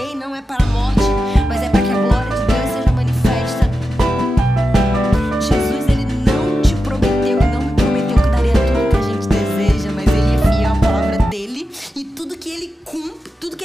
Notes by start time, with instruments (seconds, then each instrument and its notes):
Already playing: harmonica D5
0.59 upright bass G1, steel-string acoustic guitar G2, kick, snare, crash
0.79 snare
0.88 snare
0.97 steel-string acoustic guitar G3 B3 D4 G4, grand piano G4 B4 D5, upright piano B5, kick, snare, hi-hat pedal
1.16 snare
1.35 upright bass D2, steel-string acoustic guitar D3, upright piano G5, kick, snare
1.55 upright piano E5, snare
1.65 snare
1.73 steel-string acoustic guitar G3 B3 D4 G4, grand piano G4 B4 D5, upright piano G5, kick, snare, hi-hat pedal
1.93 upright piano D5, snare
2.11 upright bass A1, steel-string acoustic guitar A2, upright piano B4, kick, snare
2.21 snare
2.30 upright piano D5, snare
2.39 snare
2.48 steel-string acoustic guitar E3 A3 C4 E4, grand piano A4 C5 E5, upright piano E5, kick, snare, hi-hat pedal
2.68 steel-string acoustic guitar C4 E4, snare
2.87 upright bass E1, steel-string acoustic guitar E2, kick, snare
3.06 snare
3.16 snare
3.24 steel-string acoustic guitar E3 A3 C4 E4, grand piano A4 C5 E5, kick, snare, hi-hat pedal
3.43 snare
3.61 upright bass E1, steel-string acoustic guitar E2, kick, snare
3.71 snare
3.81 snare
3.90 snare
3.99 steel-string acoustic guitar E3 G3 B3 E4, grand piano G4 B4 E5, upright piano B5, kick, snare, hi-hat pedal
4.18 steel-string acoustic guitar B3 E4, snare
4.37 upright bass B1, steel-string acoustic guitar B2, upright piano G5, kick, snare
4.56 upright piano E5, snare
4.74 steel-string acoustic guitar E3 G3 B3 E4, grand piano G4 B4 E5, upright piano G5, kick, snare, hi-hat pedal
4.93 upright piano D5, snare
5.03 snare
5.12 upright bass D2, steel-string acoustic guitar D3, upright piano B4, kick, snare
5.31 upright piano D5, snare
5.41 snare
5.51 steel-string acoustic guitar D3 A3 D4 F#4, grand piano F#4 A4 D5, upright piano F#5, kick, snare, hi-hat pedal
5.70 snare
5.89 upright bass A1, steel-string acoustic guitar A2, kick, snare
6.08 snare
6.27 steel-string acoustic guitar D3 A3 D4 F#4, grand piano F#4 A4 C5, kick, snare, hi-hat pedal
6.46 snare
6.64 upright bass G1, steel-string acoustic guitar G2, kick, snare
6.74 snare
6.84 snare
6.93 snare
7.02 steel-string acoustic guitar G3 B3 D4 G4, grand piano G4 B4 D5, kick, snare, hi-hat pedal
7.21 snare
7.37 upright bass D2, upright piano E5, kick, snare
7.41 steel-string acoustic guitar D3, upright piano F5
7.59 snare
7.78 steel-string acoustic guitar G3 B3 D4 G4, grand piano G4 B4 D5, kick, snare, hi-hat pedal
7.97 snare
8.07 snare
8.16 upright bass C2, steel-string acoustic guitar C3, upright piano D5, kick, snare
8.36 upright piano A#4, snare
8.45 snare
8.54 steel-string acoustic guitar E3 G3 C4 E4, grand piano G4 C5 E5, upright piano C5, kick, snare, hi-hat pedal
8.74 steel-string acoustic guitar C4 E4, upright piano A#4, snare
8.92 upright bass G2, steel-string acoustic guitar G2, upright piano G4, kick, snare
9.12 snare
9.30 steel-string acoustic guitar E3 G3 C4 E4, grand piano G4 C5 E5, kick, snare, hi-hat pedal
9.50 snare
9.69 upright bass D2, steel-string acoustic guitar D3, kick, snare
9.78 snare
9.88 snare
9.98 snare
10.06 upright bass B1, steel-string acoustic guitar D3 A3 D4 F#4, grand piano F#4 A4 D5, kick, snare, hi-hat pedal
10.26 snare
10.42 upright bass C2, steel-string acoustic guitar G2, upright piano D#5, kick, snare
10.46 upright piano E5
10.63 upright piano A5, snare
10.73 snare
10.82 upright bass D2, steel-string acoustic guitar F#2, grand piano F#4 A4 D5, upright piano E5, kick, snare, hi-hat pedal
10.96 upright piano D#5
11.01 upright piano E5, snare
11.19 upright bass E2, steel-string acoustic guitar E2, upright piano A5, kick, snare